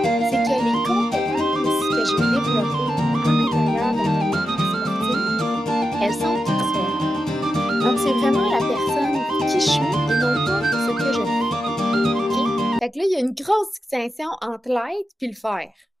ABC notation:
X:1
M:4/4
L:1/16
Q:"Swing" 1/4=224
K:Cdor
V:1 name="Tin whistle"
f2 f2 f2 a2 b2 c'2 d'4 | g3 b c'2 d'2 c'2 e'2 f'2 e'2 | f'2 d'2 e'2 d'2 c'2 a2 b2 d'2 | e'3 c' a2 g2 a2 b2 a2 g2 |
f'2 e'2 e'2 f'2 d'2 e'2 f'4 | d'3 z a2 g2 a2 b2 a2 b2 | c'12 z2 d'2 | d'2 f'2 e'2 d'2 c'2 d'2 c'2 b2 |
d'3/2 d'/2 c'2 a2 g2 b2 c'2 g4 | a2 b2 c'2 g'2 f'2 e'2 f'2 g'2 | f'2 d'3/2 g'/2 f'2 d'2 b2 c'2 d'3/2 e'/2 d'2 | d'2 f'2 e'3/2 c'/2 d'2 c'2 d'2 c'2 b2 |]
V:2 name="Steel-string acoustic guitar"
[B,DFB]2 [DFB]2 [B,DFB]2 [DFB]2 [B,DFB]2 [DFB]2 [B,DFB]2 [DFB]2 | [CEGc]2 [EGc]2 [CEGc]2 [EGc]2 [CEGc]2 [EGc]2 [CEGc]2 [EGc]2 | [B,,D,F,CDB]2 [D,CDB]2 [B,,D,F,CDB]2 [D,CDB]2 [D,CDB]2 [D,CDB]2 [B,,D,F,CDB]2 [D,CDB]2 | [E,G,B,EB]2 [G,EB]2 [E,G,B,EB]2 [G,EB]2 [G,B,EB]2 [G,EB]2 [E,G,B,EB]2 [G,EB]2 |
[F,G,A,CA]2 [A,CA]2 [F,G,A,CA]2 [A,CA]2 [G,A,CA]2 [A,CA]2 [F,G,A,CA]2 [A,CA]2 | [B,DFB]2 [DFB]2 [B,DFB]2 [DFB]2 [B,DFB]2 [DFB]2 [B,DFB]2 [DFB]2 | [C,G,CDE]2 [CDE]2 [C,G,CDE]2 [CDE]2 [G,CDE]2 [CDE]2 [C,G,CDE]2 [CDE]2 | [G,B,DG]2 [B,DG]2 [G,B,DG]2 [B,DG]2 [G,B,DG]2 [B,DG]2 [G,B,DG]2 [B,DG]2 |
[CEGc]2 [EGc]2 [CEGc]2 [EGc]2 [CEGc]2 [EGc]2 [CEGc]2 [EGc]2 | [D,,A,,D,DFA]2 [D,DFA]2 [D,,A,,D,DFA]2 [D,DFA]2 [D,DFA]2 [D,DFA]2 [D,,A,,D,DFA]2 [D,DFA]2 | [B,DFB]2 [DFB]2 [B,DFB]2 [DFB]2 [B,DFB]2 [DFB]2 [B,DFB]2 [DFB]2 | [G,B,DG]2 [B,DG]2 [G,B,DG]2 [B,DG]2 [G,B,DG]2 [B,DG]2 [G,B,DG]2 [B,DG]2 |]